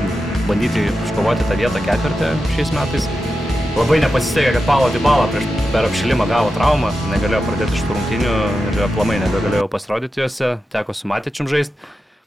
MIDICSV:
0, 0, Header, 1, 5, 480
1, 0, Start_track
1, 0, Tempo, 524476
1, 322, Time_signature, 4, 2, 24, 8
1, 8801, End_track
2, 0, Start_track
2, 0, Title_t, "String section"
2, 0, Program_c, 0, 48
2, 0, Note_on_c, 0, 59, 79
2, 0, Note_on_c, 0, 68, 64
2, 0, Note_on_c, 0, 76, 82
2, 306, Note_off_c, 0, 59, 0
2, 309, Note_on_c, 0, 61, 82
2, 310, Note_off_c, 0, 68, 0
2, 313, Note_on_c, 0, 69, 72
2, 2217, Note_off_c, 0, 61, 0
2, 2219, Note_off_c, 0, 69, 0
2, 2242, Note_on_c, 0, 59, 77
2, 2243, Note_on_c, 0, 68, 73
2, 4142, Note_off_c, 0, 59, 0
2, 4143, Note_off_c, 0, 68, 0
2, 4167, Note_on_c, 0, 61, 70
2, 4172, Note_on_c, 0, 69, 71
2, 6064, Note_off_c, 0, 61, 0
2, 6066, Note_off_c, 0, 69, 0
2, 6084, Note_on_c, 0, 59, 78
2, 6095, Note_on_c, 0, 68, 66
2, 7968, Note_off_c, 0, 76, 0
2, 7982, Note_off_c, 0, 59, 0
2, 7985, Note_on_c, 0, 69, 74
2, 7988, Note_off_c, 0, 68, 0
2, 7991, Note_on_c, 0, 61, 78
2, 7991, Note_on_c, 0, 76, 83
2, 8801, Note_off_c, 0, 61, 0
2, 8801, Note_off_c, 0, 69, 0
2, 8801, Note_off_c, 0, 76, 0
2, 8801, End_track
3, 0, Start_track
3, 0, Title_t, "Distorted electric guitar"
3, 0, Program_c, 1, 30
3, 0, Note_on_c, 1, 52, 67
3, 0, Note_on_c, 1, 59, 70
3, 76, Note_on_c, 1, 56, 71
3, 318, Note_off_c, 1, 59, 0
3, 319, Note_off_c, 1, 56, 0
3, 328, Note_on_c, 1, 45, 74
3, 557, Note_off_c, 1, 52, 0
3, 561, Note_on_c, 1, 52, 75
3, 807, Note_on_c, 1, 57, 70
3, 1043, Note_on_c, 1, 61, 62
3, 1286, Note_off_c, 1, 57, 0
3, 1297, Note_on_c, 1, 57, 72
3, 1526, Note_off_c, 1, 45, 0
3, 1528, Note_off_c, 1, 52, 0
3, 1532, Note_on_c, 1, 52, 61
3, 1766, Note_off_c, 1, 61, 0
3, 1777, Note_on_c, 1, 61, 69
3, 2008, Note_off_c, 1, 57, 0
3, 2019, Note_on_c, 1, 57, 70
3, 2250, Note_off_c, 1, 61, 0
3, 2251, Note_off_c, 1, 57, 0
3, 2252, Note_off_c, 1, 52, 0
3, 2256, Note_on_c, 1, 52, 79
3, 2489, Note_off_c, 1, 52, 0
3, 2493, Note_on_c, 1, 52, 76
3, 2738, Note_on_c, 1, 56, 69
3, 2971, Note_on_c, 1, 59, 60
3, 3202, Note_off_c, 1, 56, 0
3, 3213, Note_on_c, 1, 56, 71
3, 3439, Note_off_c, 1, 52, 0
3, 3443, Note_on_c, 1, 52, 62
3, 3685, Note_off_c, 1, 59, 0
3, 3696, Note_on_c, 1, 59, 71
3, 3929, Note_off_c, 1, 56, 0
3, 3940, Note_on_c, 1, 56, 65
3, 4169, Note_off_c, 1, 59, 0
3, 4171, Note_off_c, 1, 56, 0
3, 4175, Note_on_c, 1, 45, 77
3, 4399, Note_off_c, 1, 52, 0
3, 4403, Note_on_c, 1, 52, 73
3, 4641, Note_on_c, 1, 57, 72
3, 4896, Note_on_c, 1, 61, 62
3, 5112, Note_off_c, 1, 57, 0
3, 5123, Note_on_c, 1, 57, 76
3, 5363, Note_off_c, 1, 52, 0
3, 5366, Note_on_c, 1, 52, 64
3, 5367, Note_off_c, 1, 45, 0
3, 5600, Note_off_c, 1, 61, 0
3, 5611, Note_on_c, 1, 61, 66
3, 5827, Note_off_c, 1, 57, 0
3, 5838, Note_on_c, 1, 57, 69
3, 6075, Note_off_c, 1, 52, 0
3, 6079, Note_off_c, 1, 57, 0
3, 6079, Note_on_c, 1, 52, 80
3, 6085, Note_off_c, 1, 61, 0
3, 6324, Note_off_c, 1, 52, 0
3, 6328, Note_on_c, 1, 52, 74
3, 6575, Note_on_c, 1, 56, 69
3, 6804, Note_on_c, 1, 59, 61
3, 7036, Note_off_c, 1, 56, 0
3, 7047, Note_on_c, 1, 56, 78
3, 7291, Note_off_c, 1, 52, 0
3, 7294, Note_on_c, 1, 52, 63
3, 7515, Note_off_c, 1, 59, 0
3, 7526, Note_on_c, 1, 59, 72
3, 7753, Note_off_c, 1, 56, 0
3, 7764, Note_on_c, 1, 56, 74
3, 7995, Note_on_c, 1, 45, 74
3, 8002, Note_off_c, 1, 56, 0
3, 8003, Note_off_c, 1, 59, 0
3, 8231, Note_off_c, 1, 52, 0
3, 8234, Note_on_c, 1, 52, 79
3, 8487, Note_on_c, 1, 57, 70
3, 8730, Note_on_c, 1, 61, 67
3, 8801, Note_off_c, 1, 45, 0
3, 8801, Note_off_c, 1, 52, 0
3, 8801, Note_off_c, 1, 57, 0
3, 8801, Note_off_c, 1, 61, 0
3, 8801, End_track
4, 0, Start_track
4, 0, Title_t, "Picked electric bass"
4, 0, Program_c, 2, 34
4, 76, Note_on_c, 2, 28, 91
4, 266, Note_off_c, 2, 28, 0
4, 319, Note_on_c, 2, 33, 96
4, 508, Note_off_c, 2, 33, 0
4, 565, Note_on_c, 2, 40, 87
4, 752, Note_off_c, 2, 40, 0
4, 801, Note_on_c, 2, 33, 88
4, 989, Note_off_c, 2, 33, 0
4, 1048, Note_on_c, 2, 33, 96
4, 1233, Note_off_c, 2, 33, 0
4, 1280, Note_on_c, 2, 37, 95
4, 1468, Note_off_c, 2, 37, 0
4, 1531, Note_on_c, 2, 42, 87
4, 1715, Note_off_c, 2, 42, 0
4, 1764, Note_on_c, 2, 33, 82
4, 1951, Note_off_c, 2, 33, 0
4, 2003, Note_on_c, 2, 33, 82
4, 2190, Note_off_c, 2, 33, 0
4, 2239, Note_on_c, 2, 28, 93
4, 2428, Note_off_c, 2, 28, 0
4, 2473, Note_on_c, 2, 28, 81
4, 2664, Note_off_c, 2, 28, 0
4, 2721, Note_on_c, 2, 28, 77
4, 2909, Note_off_c, 2, 28, 0
4, 2959, Note_on_c, 2, 28, 89
4, 3148, Note_off_c, 2, 28, 0
4, 3203, Note_on_c, 2, 28, 90
4, 3390, Note_off_c, 2, 28, 0
4, 3447, Note_on_c, 2, 28, 82
4, 3632, Note_off_c, 2, 28, 0
4, 3681, Note_on_c, 2, 32, 86
4, 3868, Note_off_c, 2, 32, 0
4, 3922, Note_on_c, 2, 28, 83
4, 4109, Note_off_c, 2, 28, 0
4, 4156, Note_on_c, 2, 33, 89
4, 4345, Note_off_c, 2, 33, 0
4, 4409, Note_on_c, 2, 40, 77
4, 4593, Note_off_c, 2, 40, 0
4, 4633, Note_on_c, 2, 33, 83
4, 4823, Note_off_c, 2, 33, 0
4, 4873, Note_on_c, 2, 33, 89
4, 5063, Note_off_c, 2, 33, 0
4, 5111, Note_on_c, 2, 37, 84
4, 5302, Note_off_c, 2, 37, 0
4, 5356, Note_on_c, 2, 42, 83
4, 5545, Note_off_c, 2, 42, 0
4, 5593, Note_on_c, 2, 33, 80
4, 5783, Note_off_c, 2, 33, 0
4, 5843, Note_on_c, 2, 33, 84
4, 6029, Note_off_c, 2, 33, 0
4, 6071, Note_on_c, 2, 28, 97
4, 6262, Note_off_c, 2, 28, 0
4, 6320, Note_on_c, 2, 28, 81
4, 6507, Note_off_c, 2, 28, 0
4, 6553, Note_on_c, 2, 28, 83
4, 6743, Note_off_c, 2, 28, 0
4, 6806, Note_on_c, 2, 28, 90
4, 6991, Note_off_c, 2, 28, 0
4, 7027, Note_on_c, 2, 28, 82
4, 7219, Note_off_c, 2, 28, 0
4, 7269, Note_on_c, 2, 28, 89
4, 7460, Note_off_c, 2, 28, 0
4, 7510, Note_on_c, 2, 32, 90
4, 7701, Note_off_c, 2, 32, 0
4, 7754, Note_on_c, 2, 28, 89
4, 7944, Note_off_c, 2, 28, 0
4, 7991, Note_on_c, 2, 33, 87
4, 8182, Note_off_c, 2, 33, 0
4, 8244, Note_on_c, 2, 40, 84
4, 8430, Note_off_c, 2, 40, 0
4, 8472, Note_on_c, 2, 33, 80
4, 8662, Note_off_c, 2, 33, 0
4, 8727, Note_on_c, 2, 33, 88
4, 8801, Note_off_c, 2, 33, 0
4, 8801, End_track
5, 0, Start_track
5, 0, Title_t, "Drums"
5, 79, Note_on_c, 9, 42, 73
5, 171, Note_off_c, 9, 42, 0
5, 319, Note_on_c, 9, 36, 113
5, 320, Note_on_c, 9, 42, 93
5, 411, Note_off_c, 9, 36, 0
5, 412, Note_off_c, 9, 42, 0
5, 566, Note_on_c, 9, 42, 67
5, 657, Note_off_c, 9, 42, 0
5, 801, Note_on_c, 9, 36, 105
5, 804, Note_on_c, 9, 42, 90
5, 814, Note_on_c, 9, 38, 114
5, 893, Note_off_c, 9, 36, 0
5, 895, Note_off_c, 9, 42, 0
5, 905, Note_off_c, 9, 38, 0
5, 1043, Note_on_c, 9, 42, 63
5, 1135, Note_off_c, 9, 42, 0
5, 1281, Note_on_c, 9, 42, 93
5, 1282, Note_on_c, 9, 36, 117
5, 1372, Note_off_c, 9, 42, 0
5, 1374, Note_off_c, 9, 36, 0
5, 1525, Note_on_c, 9, 42, 70
5, 1616, Note_off_c, 9, 42, 0
5, 1756, Note_on_c, 9, 42, 97
5, 1762, Note_on_c, 9, 36, 113
5, 1766, Note_on_c, 9, 38, 113
5, 1848, Note_off_c, 9, 42, 0
5, 1853, Note_off_c, 9, 36, 0
5, 1858, Note_off_c, 9, 38, 0
5, 2001, Note_on_c, 9, 42, 71
5, 2092, Note_off_c, 9, 42, 0
5, 2240, Note_on_c, 9, 42, 90
5, 2243, Note_on_c, 9, 36, 105
5, 2332, Note_off_c, 9, 42, 0
5, 2334, Note_off_c, 9, 36, 0
5, 2481, Note_on_c, 9, 42, 74
5, 2573, Note_off_c, 9, 42, 0
5, 2722, Note_on_c, 9, 36, 100
5, 2722, Note_on_c, 9, 42, 97
5, 2733, Note_on_c, 9, 38, 115
5, 2813, Note_off_c, 9, 36, 0
5, 2814, Note_off_c, 9, 42, 0
5, 2824, Note_off_c, 9, 38, 0
5, 2953, Note_on_c, 9, 42, 67
5, 3045, Note_off_c, 9, 42, 0
5, 3197, Note_on_c, 9, 42, 99
5, 3199, Note_on_c, 9, 36, 106
5, 3289, Note_off_c, 9, 42, 0
5, 3291, Note_off_c, 9, 36, 0
5, 3443, Note_on_c, 9, 42, 74
5, 3534, Note_off_c, 9, 42, 0
5, 3677, Note_on_c, 9, 42, 91
5, 3679, Note_on_c, 9, 36, 116
5, 3687, Note_on_c, 9, 38, 110
5, 3769, Note_off_c, 9, 42, 0
5, 3770, Note_off_c, 9, 36, 0
5, 3779, Note_off_c, 9, 38, 0
5, 3917, Note_on_c, 9, 42, 74
5, 4008, Note_off_c, 9, 42, 0
5, 4154, Note_on_c, 9, 42, 94
5, 4156, Note_on_c, 9, 36, 105
5, 4246, Note_off_c, 9, 42, 0
5, 4248, Note_off_c, 9, 36, 0
5, 4389, Note_on_c, 9, 42, 71
5, 4480, Note_off_c, 9, 42, 0
5, 4630, Note_on_c, 9, 42, 89
5, 4632, Note_on_c, 9, 36, 102
5, 4640, Note_on_c, 9, 38, 105
5, 4722, Note_off_c, 9, 42, 0
5, 4724, Note_off_c, 9, 36, 0
5, 4732, Note_off_c, 9, 38, 0
5, 4866, Note_on_c, 9, 42, 60
5, 4958, Note_off_c, 9, 42, 0
5, 5108, Note_on_c, 9, 42, 94
5, 5112, Note_on_c, 9, 36, 107
5, 5199, Note_off_c, 9, 42, 0
5, 5203, Note_off_c, 9, 36, 0
5, 5355, Note_on_c, 9, 42, 72
5, 5446, Note_off_c, 9, 42, 0
5, 5592, Note_on_c, 9, 36, 110
5, 5594, Note_on_c, 9, 42, 97
5, 5604, Note_on_c, 9, 38, 112
5, 5684, Note_off_c, 9, 36, 0
5, 5685, Note_off_c, 9, 42, 0
5, 5695, Note_off_c, 9, 38, 0
5, 5833, Note_on_c, 9, 42, 71
5, 5925, Note_off_c, 9, 42, 0
5, 6070, Note_on_c, 9, 36, 108
5, 6071, Note_on_c, 9, 42, 89
5, 6161, Note_off_c, 9, 36, 0
5, 6162, Note_off_c, 9, 42, 0
5, 6311, Note_on_c, 9, 42, 71
5, 6403, Note_off_c, 9, 42, 0
5, 6551, Note_on_c, 9, 36, 106
5, 6552, Note_on_c, 9, 42, 95
5, 6562, Note_on_c, 9, 38, 115
5, 6642, Note_off_c, 9, 36, 0
5, 6644, Note_off_c, 9, 42, 0
5, 6654, Note_off_c, 9, 38, 0
5, 6792, Note_on_c, 9, 42, 68
5, 6883, Note_off_c, 9, 42, 0
5, 6921, Note_on_c, 9, 38, 31
5, 7012, Note_off_c, 9, 38, 0
5, 7028, Note_on_c, 9, 42, 104
5, 7029, Note_on_c, 9, 36, 102
5, 7120, Note_off_c, 9, 42, 0
5, 7121, Note_off_c, 9, 36, 0
5, 7272, Note_on_c, 9, 42, 80
5, 7363, Note_off_c, 9, 42, 0
5, 7505, Note_on_c, 9, 42, 106
5, 7510, Note_on_c, 9, 36, 105
5, 7515, Note_on_c, 9, 38, 114
5, 7597, Note_off_c, 9, 42, 0
5, 7601, Note_off_c, 9, 36, 0
5, 7607, Note_off_c, 9, 38, 0
5, 7749, Note_on_c, 9, 42, 70
5, 7841, Note_off_c, 9, 42, 0
5, 7992, Note_on_c, 9, 36, 107
5, 7993, Note_on_c, 9, 42, 94
5, 8083, Note_off_c, 9, 36, 0
5, 8084, Note_off_c, 9, 42, 0
5, 8231, Note_on_c, 9, 42, 67
5, 8322, Note_off_c, 9, 42, 0
5, 8471, Note_on_c, 9, 42, 96
5, 8472, Note_on_c, 9, 36, 106
5, 8481, Note_on_c, 9, 38, 111
5, 8563, Note_off_c, 9, 42, 0
5, 8564, Note_off_c, 9, 36, 0
5, 8573, Note_off_c, 9, 38, 0
5, 8711, Note_on_c, 9, 42, 66
5, 8801, Note_off_c, 9, 42, 0
5, 8801, End_track
0, 0, End_of_file